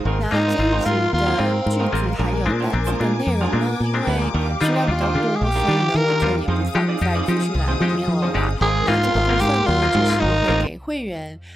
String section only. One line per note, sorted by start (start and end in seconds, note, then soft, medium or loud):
0.06 4.30 A#4 medium
0.06 2.18 F5 medium
0.06 2.18 C6 medium
2.20 4.32 G#5 medium
2.20 6.43 D6 medium
4.34 6.45 G4 medium
4.34 8.57 F5 medium
6.48 8.59 G#4 medium
6.48 8.59 D#6 medium
8.61 10.67 A#4 medium
8.61 10.67 F5 medium
8.61 10.67 C6 medium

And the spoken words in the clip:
那这一集的句子还有单字的内容呢，因为数量比较多，所以呢，我就也不放在资讯栏里面了啦。那这个部分呢，就是会给会员